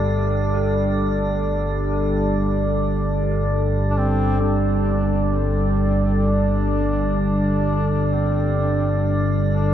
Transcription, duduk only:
3.90 D4
3.97 C4
4.42 D4
5.35 C4
6.28 D4
7.20 D4
8.13 C4
9.54 D4

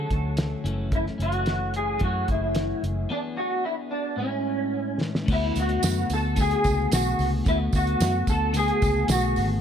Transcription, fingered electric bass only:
0.10 D2
0.64 F#1
1.19 F#1
2.01 F#2
2.28 F#1
2.83 F#1
5.28 D2
5.56 D2
5.83 F#2
6.10 D2
6.65 C#2
6.92 B1
7.19 C#2
7.46 D2
7.73 D2
8.00 F#2
8.27 D2
8.82 C#2
9.08 B1
9.36 G#1

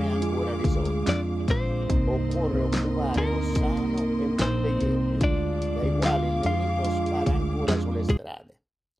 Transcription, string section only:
Already playing: G#4 F5 D6
1.90 A#4 D#5 C6
5.20 G#4 F5 D6

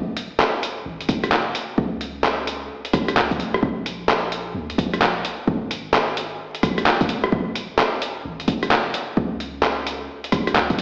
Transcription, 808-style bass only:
Already playing: D#1
0.85 G#1
1.09 F1
1.78 C#2
3.16 C#2
3.39 G#1
3.63 A#1
4.54 D2
4.78 A#1
5.47 G#1
7.09 D#1
7.32 D#1
8.25 G#1
8.48 F1
9.17 C#2
10.55 C#2

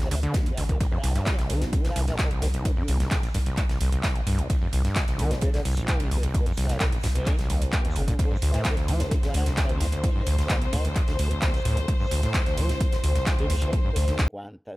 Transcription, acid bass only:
0.11 D3
0.23 D3
0.34 D2
0.46 F2
0.57 D2
0.69 D2
0.80 C2
0.92 F2
1.04 C2
1.15 G2
1.27 C2
1.39 C2
1.50 D#3
1.62 A#1
1.73 D#2
1.85 C2
1.96 C2
2.08 A#1
2.19 C2
2.31 C2
2.42 D#2
2.54 C2
2.65 D#2
2.77 F2
2.88 C2
3.00 C2
3.23 A#1
3.34 G2
3.46 C2
3.57 D#2
3.69 C2
3.81 C2
3.92 C2
4.15 A#1
4.27 G2
4.39 C2
4.50 C2
4.62 F2
4.73 C2
4.85 G2
4.96 C2
5.08 C2
5.19 D#3
5.31 A#1
5.42 D#2
5.54 C2
5.65 C2
5.77 A#1
5.88 C2
6.00 C2
6.11 D#2
6.23 C2
6.34 D#2
6.46 F2
6.58 C2
6.69 C2
6.81 C2
6.93 A#1
7.04 G2
7.16 C2
7.27 D#2
7.39 C2
7.50 D#2
7.62 C2
7.73 A#2
7.85 D#2
7.96 C2
8.08 A#2
8.19 D2
8.31 G2
8.42 D2
8.54 A2
8.65 D2
8.77 D2
8.88 F3
9.00 C2
9.11 F2
9.23 D1
9.34 D2
9.46 C2
9.57 D2
9.69 D2
9.80 F2
9.92 D2
10.04 F2
10.15 G2
10.27 D2
10.39 D2
10.50 D2
10.62 C2
10.73 A2
10.85 D2
10.96 F2
11.08 D2
11.19 D2
11.31 D2
11.42 D2
11.54 C2
11.65 A2
11.77 D2
11.88 D2
12.00 G2
12.11 D2
12.23 A2
12.35 D2
12.46 D2
12.58 F3
12.69 C2
12.81 F2
12.92 D1
13.04 D2
13.15 C2
13.27 D2
13.38 D2
13.50 F2
13.62 D2
13.73 F2
13.85 G2
13.96 D2
14.08 D2
14.19 D2

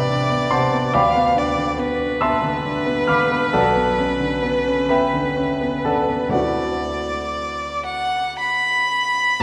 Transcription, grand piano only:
Already playing: A1 C3 B3 D4 A4 B4 D5 E5 F#5 G5 A5 B5
0.09 D4
0.30 B3
0.51 C3 C5 F#5 A5 C6
0.72 B3
0.93 D2 D5 G5 B5 D6
1.15 B3
1.35 D4
1.57 D3
1.78 B3
2.00 D4
2.21 B3 E5 A5 C6 E6
2.43 D3
2.65 D4
2.86 B3
3.07 D3 F5 B5 D6 F6
3.31 B3
3.53 B1 A4 D5 F#5 A5
3.76 B3
3.98 C#4
4.20 D3
4.42 B3
4.67 C#4
4.89 B3 B4 E5 G5 B5
5.13 D3
5.37 C#4
5.61 B3
5.85 D3 A4 D5 F#5 A5
6.09 B3
6.29 D2 D3 A3 C4 E4 F#5
6.34 F#4 B4 D5

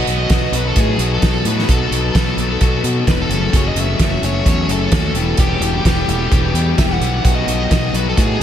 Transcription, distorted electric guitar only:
Already playing: B2 F#3
0.07 B3 D#4 F#4
0.31 F#3 B3 D#4 F#4
0.53 B3 D#4 F#4
0.76 B2 F#3 B3 D#4 F#4
0.98 B3 D#4 F#4
1.45 B3 D#4 F#4
1.69 B2 F#3 B3 D#4 F#4
1.92 B3 D#4 F#4
2.16 F#3 B3 D#4 F#4
2.39 B3 D#4 F#4
2.61 B2 F#3 B3 D#4 F#4
2.86 B3 D#4 F#4
3.31 F#2 C#3 F#3 A3 C#4 F#4
3.53 F#2 C#3 F#3 A3 C#4 F#4
3.76 F#3 A3 C#4 F#4
4.00 F#3 A3 C#4 F#4
4.23 F#3 A3 C#4 F#4
4.46 F#2 C#3 F#3 A3 C#4 F#4
4.69 F#3 A3 C#4 F#4
5.16 E2 B2 E3 G3 B3 G4
5.38 E2 B2 E3 G3 B3 G4
5.62 E3 G3 B3 G4
5.86 E3 G3 B3 G4
6.11 E3 G3 B3 G4
6.32 E2 B2 E3 G3 B3 G4
6.55 E3 G3 B3 G4
7.01 E3 G3 B3 G4
7.24 B2 F#3 B3 D#4 F#4
7.47 B3 D#4 F#4
7.70 F#3 B3 D#4 F#4
7.93 B3 D#4 F#4
8.17 B2 F#3 B3 D#4 F#4

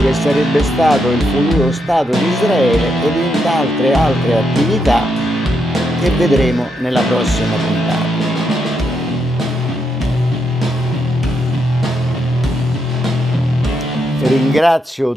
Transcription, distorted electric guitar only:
Already playing: A2
0.00 E3 A3
0.58 E2 B2 E3
1.20 G2 D3 G3
1.52 muted distorted electric guitar stroke
2.14 B2 F#3 B3
2.75 E3 B3 E4
3.35 D3 A3 D4
3.95 E2 B2 E3
4.55 E2 B2
4.85 A2 E3 A3
5.45 E2 B2 E3
6.04 G2 D3 G3
6.36 muted distorted electric guitar stroke
6.95 B2 F#3 B3
7.25 A2 E3 A3
8.47 D3 A3 D4
8.77 E2 B2 E3
9.08 E2 B2
9.40 E2 B2
9.68 E2 B2
10.00 E2 B2
10.32 E2 B2
10.62 E2 B2
10.93 E2 B2
11.23 E2 B2
11.53 E2 B2
11.84 E2 B2
12.15 E2 B2
12.45 E2 B2
12.74 E2 B2
13.05 E2 B2
13.33 E2 B2
13.64 D3 A3 D4
13.95 D3 A3
14.26 D3 A3
14.55 D3 A3

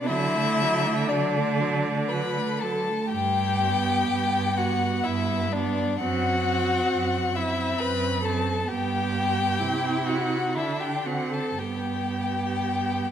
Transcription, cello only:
0.08 D3
3.12 G2
4.09 G2
5.05 G2
6.01 F#2
6.92 F#2
7.80 F#2
8.70 G2
9.61 C3
10.56 D3
11.58 G2

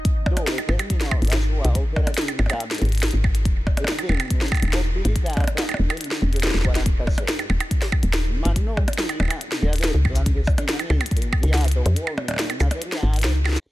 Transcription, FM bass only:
0.69 G#1
1.22 G#1
1.65 C2
2.39 G#1
2.82 G#1
3.14 G#1
3.45 E1
4.09 E1
4.62 E1
5.05 G#1
5.79 E1
6.22 E1
6.54 E1
6.86 D#1
7.50 D#1
8.03 D#1
8.45 G1
9.20 D#1
9.62 D#1
9.94 C#2
10.90 C#2
11.43 C#2
11.86 F2
12.60 C#2
13.03 G#1
13.24 C#2

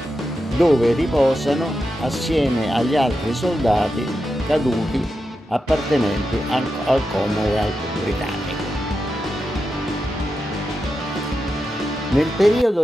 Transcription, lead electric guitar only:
0.54 C#4 C#5
0.70 D4 D5
1.01 E4 E5
1.34 F#4 F#5
1.68 G#3 G#4
1.85 A3 A4
1.99 C#4 C#5
2.14 B3 B4
2.31 A3 A4
2.62 D4 D5
3.11 C#4 C#5
3.29 D4 D5
3.59 E4 E5
3.75 D4 D5
4.23 B3 B4
4.39 A3 A4
5.70 C#4 C#5
5.86 D4 D5
6.20 C#4 C#5
6.34 D4 D5
6.82 D4 D5
6.99 E4 E5
7.13 C#4 C#5
7.47 F#4 F#5
7.79 E4 E5
7.97 B3 B4
8.28 D4 D5
8.45 D4 D5
8.75 A4 A5
8.93 G4 G5
9.09 E4 E5
9.25 F#4 F#5
9.56 E4 E5
9.72 D4 D5
10.85 C#4 C#5
11.00 D4 D5
11.31 C#4 C#5
11.49 D4 D5
11.96 D4 D5
12.12 E4 E5
12.28 E4 E5

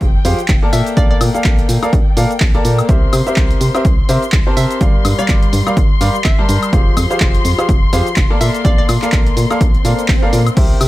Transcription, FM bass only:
0.01 F1
0.25 F2
0.49 F1
0.73 A#2
0.97 A#1
1.21 A#2
1.45 A#1
1.69 A#2
1.93 A#1
2.17 A#2
2.41 A#1
2.65 A#2
2.89 C2
3.13 C3
3.37 C2
3.61 C3
3.85 C2
4.09 C3
4.33 C2
4.57 C3
4.81 G1
5.05 G2
5.29 G1
5.53 G2
5.77 G1
6.01 G2
6.25 G1
6.49 G2
6.73 F1
6.97 F2
7.21 F1
7.45 F2
7.69 F1
7.93 F2
8.17 F1
8.41 A#2
8.65 A#1
8.89 A#2
9.13 A#1
9.37 A#2
9.61 A#1
9.85 A#2
10.09 A#1
10.33 A#2
10.57 C2
10.81 C3

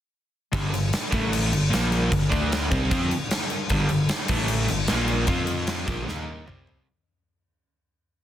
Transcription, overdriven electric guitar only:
0.52 G2 D3 G3
0.73 G2 D3
1.12 A2 E3 A3
1.53 G2 D3
1.70 A#2 F3 A#3
2.11 G2 D3
2.30 D3 A3 D4
2.71 C3 G3 C4
2.91 F3 C4 F4
3.71 G2 D3 G3
3.90 G2 D3
4.29 A2 E3 A3
4.69 G2 D3
4.89 A#2 F3 A#3
5.27 F3 C4 F4
5.86 A#2 F3 A#3
6.08 D#3 A#3 D#4
6.46 C3 G3 C4

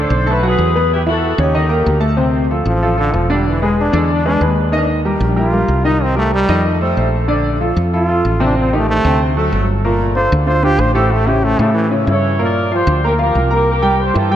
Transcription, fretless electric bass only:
0.10 B1
0.58 E2
1.38 D#2
1.86 D2
2.65 A1
3.14 E1
3.93 E2
4.41 D#2
5.20 A#1
5.68 C2
6.49 F2
6.97 A#1
7.77 F2
8.25 A1
9.05 D2
9.53 G1
10.32 D2
10.79 A1
11.59 A2
12.07 G2
12.87 D2
13.35 C2
14.15 G2

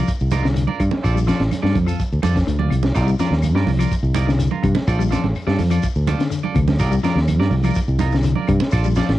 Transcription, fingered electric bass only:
0.21 C2
0.80 G2
1.04 A#1
1.40 A1
1.63 G2
1.75 F2
2.00 muted fingered electric bass stroke
2.12 D2
2.24 F2
2.47 D2
2.71 C2
2.96 C2
3.31 D#2
3.55 G2
3.67 C2
4.03 C2
4.64 G2
4.87 A#1
5.24 A1
5.47 G2
5.59 F2
5.96 D2
6.56 D2
6.80 C2
7.16 D#2
7.40 G2
7.51 C2
7.88 C2
8.49 G2
8.73 A#1
9.09 A1

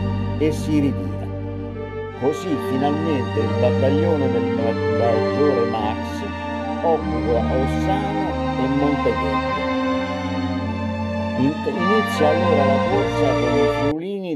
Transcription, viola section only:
Already playing: A#3 D4
1.70 A4
2.14 G4
3.36 A#4
4.59 A4
4.98 G4
5.77 D4
6.98 D#4
8.30 C5
11.76 D5
12.15 C5
12.90 A#4
13.30 A4

